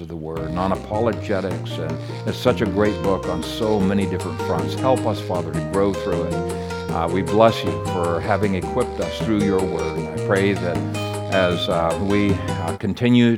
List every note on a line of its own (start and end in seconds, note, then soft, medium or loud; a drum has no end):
0.35 0.89 C2 medium
0.35 0.67 D#3 medium
0.35 0.67 D#4 medium
0.35 0.68 D#5 medium
0.35 high bongo medium
0.35 long guiro medium
0.74 0.90 G3 soft
0.74 0.90 G4 medium
0.74 0.90 C5 soft
0.74 high bongo soft
0.74 short guiro medium
0.92 1.46 G2 medium
0.92 1.25 D#3 medium
0.92 1.25 D#4 medium
0.92 1.25 D#5 medium
0.92 short guiro medium
1.13 high bongo medium
1.13 long guiro medium
1.32 1.63 G3 medium
1.32 1.63 G4 medium
1.32 1.63 C5 medium
1.50 2.40 A#2 medium
1.50 high bongo medium
1.50 low bongo medium
1.50 short guiro medium
1.70 2.01 D3 medium
1.70 2.02 D4 medium
1.70 2.02 D5 medium
1.70 short guiro medium
1.90 high bongo medium
1.90 long guiro medium
2.09 2.40 F3 medium
2.09 2.40 F4 medium
2.09 2.41 A#4 medium
2.09 high bongo soft
2.27 high bongo medium
2.27 short guiro medium
2.45 3.00 F2 medium
2.45 2.63 F3 medium
2.45 2.63 F4 medium
2.45 2.63 A#4 medium
2.45 high bongo soft
2.45 short guiro medium
2.65 2.81 D3 medium
2.65 2.82 D4 medium
2.65 2.82 D5 medium
2.65 high bongo medium
2.65 long guiro medium
2.84 3.16 F3 medium
2.84 3.16 F4 medium
2.84 3.16 A#4 medium
2.84 3.23 C5 medium
2.84 high bongo soft
3.03 3.94 C2 medium
3.03 high bongo medium
3.03 low bongo medium
3.03 short guiro medium
3.23 3.39 D#3 medium
3.23 3.39 D#4 medium
3.23 3.61 A#4 medium
3.23 3.40 D#5 medium
3.23 short guiro medium
3.42 3.74 D#3 medium
3.42 3.74 D#4 medium
3.42 3.75 D#5 medium
3.42 high bongo medium
3.42 high conga soft
3.42 long guiro medium
3.42 maracas medium
3.61 4.20 A#4 medium
3.61 high conga soft
3.61 maracas soft
3.80 3.97 G3 medium
3.80 3.97 G4 medium
3.80 3.97 A#4 medium
3.80 high bongo medium
3.80 high conga medium
3.80 short guiro medium
3.80 maracas soft
4.00 4.54 G2 medium
4.00 4.32 G3 medium
4.00 4.32 G4 medium
4.00 4.33 A#4 medium
4.00 high conga soft
4.00 short guiro medium
4.00 maracas medium
4.19 4.39 G4 medium
4.19 high bongo medium
4.19 high conga soft
4.19 long guiro medium
4.19 maracas medium
4.37 4.71 G3 medium
4.37 4.71 G4 medium
4.37 4.77 A#4 medium
4.37 4.71 A#4 medium
4.37 high conga soft
4.37 maracas soft
4.56 5.48 G#2 medium
4.56 high bongo medium
4.56 low bongo medium
4.56 high conga medium
4.56 short guiro medium
4.56 maracas soft
4.77 5.09 D#3 medium
4.77 5.09 D#4 medium
4.77 5.93 G#4 medium
4.77 5.09 D#5 medium
4.77 short guiro medium
4.77 maracas medium
4.96 high bongo medium
4.96 high conga soft
4.96 long guiro medium
4.96 maracas medium
5.15 5.47 G#3 medium
5.15 5.48 G#4 medium
5.15 5.48 C5 medium
5.15 high bongo soft
5.15 high conga soft
5.15 maracas soft
5.35 high bongo medium
5.35 high conga medium
5.35 short guiro medium
5.35 maracas soft
5.54 6.08 D#2 medium
5.54 5.86 D#3 medium
5.54 5.86 D#4 medium
5.54 5.86 D#5 medium
5.54 high bongo soft
5.54 high conga medium
5.54 short guiro medium
5.54 maracas medium
5.73 high bongo medium
5.73 high conga soft
5.73 long guiro medium
5.73 maracas medium
5.92 6.25 G#3 medium
5.92 6.25 G#4 medium
5.92 6.25 C5 medium
5.92 6.32 C5 medium
5.92 high bongo soft
5.92 high conga soft
5.92 maracas soft
6.12 7.03 F2 medium
6.12 high bongo medium
6.12 low bongo medium
6.12 high conga medium
6.12 short guiro medium
6.12 maracas soft
6.31 6.47 F3 medium
6.31 6.47 F4 medium
6.31 6.69 A#4 medium
6.31 6.47 F5 medium
6.31 high conga medium
6.31 short guiro medium
6.31 maracas medium
6.49 6.82 F3 medium
6.49 6.82 F4 medium
6.49 6.82 F5 medium
6.49 high bongo medium
6.49 high conga soft
6.49 long guiro medium
6.49 maracas medium
6.69 7.24 A#4 medium
6.69 high conga soft
6.69 maracas soft
6.88 7.04 G#3 medium
6.88 7.05 G#4 medium
6.88 7.05 C5 medium
6.88 high bongo medium
6.88 high conga medium
6.88 short guiro medium
6.88 maracas soft
7.08 7.62 C3 medium
7.08 7.40 G#3 medium
7.08 7.40 G#4 medium
7.08 7.40 C5 medium
7.08 high conga soft
7.08 short guiro medium
7.08 maracas medium
7.27 7.34 C5 medium
7.27 high bongo medium
7.27 high conga soft
7.27 long guiro medium
7.27 maracas medium
7.47 7.79 G#3 medium
7.47 7.79 G#4 medium
7.47 7.79 C5 medium
7.47 7.87 C5 medium
7.47 high conga soft
7.47 maracas soft
7.66 8.56 G2 medium
7.66 high bongo medium
7.66 low bongo medium
7.66 high conga medium
7.66 short guiro medium
7.66 maracas soft
7.85 8.17 G3 medium
7.85 8.17 G4 medium
7.85 8.98 B4 medium
7.85 8.17 G5 medium
7.85 high conga medium
7.85 short guiro medium
7.85 maracas medium
8.04 high bongo medium
8.04 high conga soft
8.04 long guiro medium
8.04 maracas medium
8.23 8.56 B3 medium
8.23 8.56 B4 medium
8.23 8.56 D5 medium
8.23 high bongo soft
8.23 high conga soft
8.23 maracas soft
8.43 high bongo medium
8.43 high conga medium
8.43 short guiro medium
8.43 maracas soft
8.62 9.16 D2 medium
8.62 8.94 G3 medium
8.62 8.94 G4 medium
8.62 8.95 G5 medium
8.62 high bongo soft
8.62 high conga medium
8.62 short guiro medium
8.62 maracas medium
8.81 high bongo medium
8.81 high conga soft
8.81 long guiro medium
8.81 maracas medium
9.00 9.33 B3 medium
9.00 9.33 B4 medium
9.00 9.33 D5 medium
9.00 9.37 D5 medium
9.00 high bongo soft
9.00 high conga soft
9.00 maracas soft
9.20 10.11 D#2 medium
9.20 high bongo medium
9.20 low bongo medium
9.20 high conga medium
9.20 short guiro medium
9.20 maracas soft
9.39 9.56 G3 medium
9.39 9.56 G4 medium
9.39 9.76 A#4 medium
9.39 9.56 G5 medium
9.39 high conga medium
9.39 short guiro medium
9.39 maracas medium
9.58 9.91 G3 medium
9.58 9.91 G4 medium
9.58 9.91 G5 medium
9.58 high bongo medium
9.58 high conga soft
9.58 long guiro medium
9.58 maracas medium
9.77 10.36 A#4 medium
9.77 high conga soft
9.77 maracas soft
9.96 10.13 A#3 medium
9.96 10.13 A#4 medium
9.96 10.14 D#5 medium
9.96 high bongo medium
9.96 high conga medium
9.96 short guiro medium
9.96 maracas soft
10.16 10.70 A#2 medium
10.16 10.48 A#3 medium
10.16 10.49 A#4 medium
10.16 10.49 D#5 medium
10.16 high conga soft
10.16 short guiro medium
10.16 maracas medium
10.35 10.42 G4 medium
10.35 high bongo medium
10.35 high conga soft
10.35 long guiro medium
10.35 maracas medium
10.55 10.87 A#3 medium
10.55 10.87 A#4 medium
10.55 10.87 D#5 medium
10.55 10.94 F5 medium
10.55 high conga soft
10.55 maracas soft
10.74 11.65 G#2 medium
10.74 high bongo medium
10.74 low bongo medium
10.74 high conga medium
10.74 short guiro medium
10.74 maracas soft
10.94 11.25 G#3 medium
10.94 11.26 G#4 medium
10.94 11.31 D#5 medium
10.94 11.26 G#5 medium
10.94 short guiro medium
10.94 maracas medium
11.13 high bongo medium
11.13 high conga soft
11.13 long guiro medium
11.13 maracas medium
11.32 11.64 C4 medium
11.32 11.64 C5 medium
11.32 11.90 D#5 medium
11.32 11.64 D#5 medium
11.32 high bongo soft
11.32 high conga soft
11.32 maracas soft
11.51 high bongo soft
11.51 high conga medium
11.51 short guiro medium
11.51 maracas soft
11.70 12.25 D#2 medium
11.70 12.02 G#3 medium
11.70 12.03 G#4 medium
11.70 12.03 G#5 medium
11.70 high bongo soft
11.70 high conga medium
11.70 short guiro medium
11.70 maracas medium
11.90 11.96 C5 medium
11.90 high bongo medium
11.90 high conga soft
11.90 long guiro medium
11.90 maracas medium
12.10 12.41 C4 medium
12.10 12.41 C5 medium
12.10 12.48 C5 medium
12.10 12.42 D#5 medium
12.10 high bongo soft
12.10 high conga soft
12.10 maracas soft
12.29 12.78 G2 medium
12.29 high bongo medium
12.29 low bongo medium
12.29 high conga medium
12.29 short guiro medium
12.29 maracas soft
12.48 12.64 G3 medium
12.48 12.64 G4 medium
12.48 12.78 B4 medium
12.48 12.64 G5 medium
12.48 high conga medium
12.48 short guiro medium
12.48 maracas medium
12.67 12.78 G3 medium
12.67 12.78 G4 medium
12.67 12.78 G5 medium
12.67 high bongo medium
12.67 long guiro medium
12.67 maracas medium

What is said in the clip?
of the word and on apologetics. And it's such a great book on so many different fronts. Help us, Father, to grow through it. Uh, we bless you for having equipped us through your word. And I pray that as uh, we uh, continue